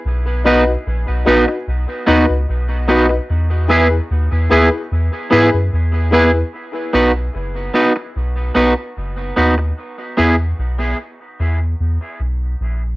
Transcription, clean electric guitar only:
X:1
M:4/4
L:1/8
Q:1/4=74
K:B
V:1 name="Clean electric guitar"
z [B,DFB] z [B,DFB] z [B,DFB] z [B,DFB] | z [B,EGB] z [B,EGB] z [B,EGB] z [B,EGB] | z [B,DFB] z [B,DFB] z [B,DFB] z [B,DFB] | z [B,EGB] z6 |]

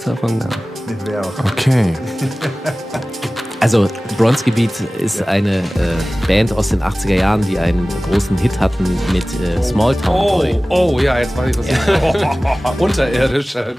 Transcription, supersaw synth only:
X:1
M:4/4
L:1/8
Q:1/4=126
K:Gm
V:1 name="Supersaw synth"
C3 z C3 z | C2 C2 C2 C2 | C C C C C C C C | B,3 z3 G,2- |
G,4 B,4 | D3 z3 A,2- | A,4 G,4 |]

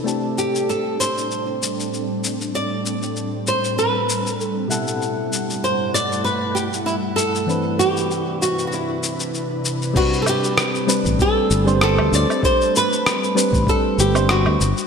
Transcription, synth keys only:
X:1
M:4/4
L:1/16
Q:"Swing 16ths" 1/4=97
K:Ador
V:1 name="Synth keys"
[A,CDGA]16- | [A,CDGA]12- [A,CDGA]2 [B,,G,EAf]2- | [B,,G,EAf]16 | [E,CDB]16 |
[G,CDB]6 [G,CDB] z4 [G,CDc] z4 | [G,CDA]6 [G,CDB] z4 [G,CDc] z4 |]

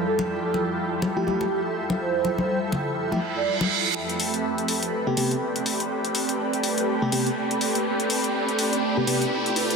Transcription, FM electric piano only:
X:1
M:4/4
L:1/16
Q:"Swing 16ths" 1/4=123
K:Am
V:1 name="FM electric piano"
z8 z [F,A,EG] [F,A,EG] z4 z | z8 z [F,A,EG] z6 | z8 z [C,A,B,G] [C,A,B,G] z4 z | z8 z [C,A,B,G] [C,A,B,G] z4 z |
z8 z [C,A,B,G] [C,A,B,G] z4 z |]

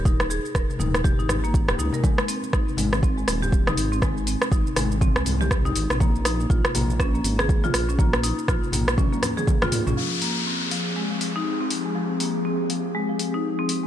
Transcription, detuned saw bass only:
X:1
M:4/4
L:1/16
Q:"Swing 16ths" 1/4=121
K:Fm
V:1 name="Detuned saw bass" clef=bass
E,,,3 z E,,, z E,,,3 A,,, A,,,3 E,,, D,, z | z4 A,,, z A,,,4 E,,,4 A,,,2- | A,,,3 z A,,, z A,,,3 C,, C,,4 A,,, B,,,- | B,,,4 B,,, z B,,,4 A,,,4 B,,,2- |
B,,,3 z B,,, z B,,,3 z4 z B,, B,,, | z16 | z16 |]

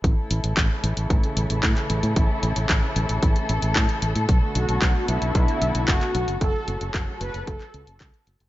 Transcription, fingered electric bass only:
X:1
M:4/4
L:1/16
Q:1/4=113
K:A
V:1 name="Fingered electric bass" clef=bass
A,,, z A,,, A,,, A,,, z A,,, A,,, A,,, z A,,, A,,, A,, z A,,, A,, | A,,, z A,,, A,,, A,,, z A,,, A,,, A,,, z A,,, A,,, A,, z A,,, A,, | B,,, z B,,, B,,, B,,, z B,,, B,,, B,,, z B,,, B,,, F,,, z B,,, F,,, | F,,, z F,,, F,,, F,,, z F,,, F,,, F,,, z C,, F,,, C,, z F,,, F,,, |]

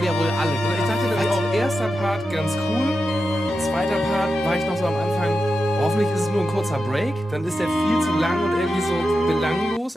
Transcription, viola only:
X:1
M:6/8
L:1/16
Q:3/8=51
K:Ab
V:1 name="Viola"
F12 | E6 G6 | A8- A3 z | [K:Fm] E4 F2 G2 A2 G2 |]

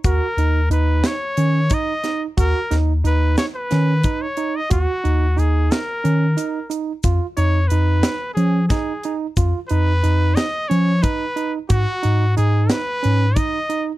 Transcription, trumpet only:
X:1
M:7/8
L:1/16
Q:1/4=90
K:D#m
V:1 name="Trumpet"
A4 B2 c4 d3 z | A2 z2 B2 c B4 c2 d | F4 G2 A6 z2 | z2 c2 B4 G2 G3 z |
z2 B4 d2 c2 B3 z | F4 G2 B4 d3 z |]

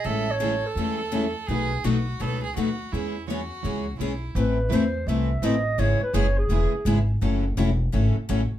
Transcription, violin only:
X:1
M:4/4
L:1/8
Q:"Swing" 1/4=168
K:Alyd
V:1 name="Violin"
A2 A6 | G2 F2 A G F2 | E2 F4 E2 | z8 |
z8 | z8 |]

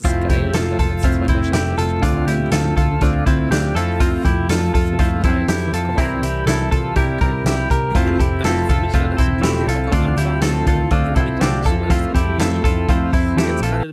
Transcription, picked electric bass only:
X:1
M:4/4
L:1/8
Q:1/4=122
K:F
V:1 name="Picked electric bass" clef=bass
F,,, F,,, F,,, F,,, F,,, F,,, F,,, F,,, | D,, D,, D,, D,, D,, D,, D,, F,,- | F,, F,, F,, F,, F,, F,, F,, F,, | C,, C,, C,, C,, C,, C,, C,, C,, |
F,,, F,,, F,,, F,,, F,,, E,,, E,,, C,, | D,, D,, D,, D,, D,, C,, C,, F,,- | F,, F,, F,, F,, F,, F,, E,, B,,, |]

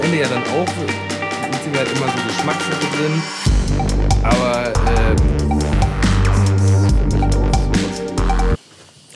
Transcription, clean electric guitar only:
X:1
M:4/4
L:1/16
Q:"Swing 16ths" 1/4=140
K:Gm
V:1 name="Clean electric guitar"
B2 z G2 z3 B2 z G2 z3 | B2 z G B2 z G B2 B2 z4 | z16 | z16 |
z16 |]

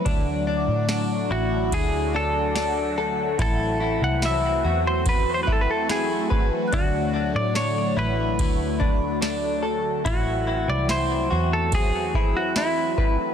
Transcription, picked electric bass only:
X:1
M:4/4
L:1/16
Q:1/4=72
K:Dlyd
V:1 name="Picked electric bass" clef=bass
D,,3 A,,3 A,,,2 D,,8 | A,,,3 =C,,3 E,,8- E,,2 | D,,3 A,,3 A,,,2 D,,8 | A,,,3 =C,,3 E,,8- E,,2 |]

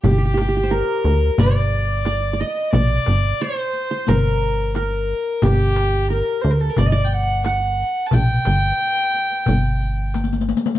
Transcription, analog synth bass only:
X:1
M:4/4
L:1/8
Q:1/4=89
K:none
V:1 name="Analog synth bass" clef=bass
G,,,3 D,, G,,,4 | _B,,, G,,, z2 G,,,4 | G,,,3 D,, G,,,4 | _B,,, G,,, z2 G,,,4 |]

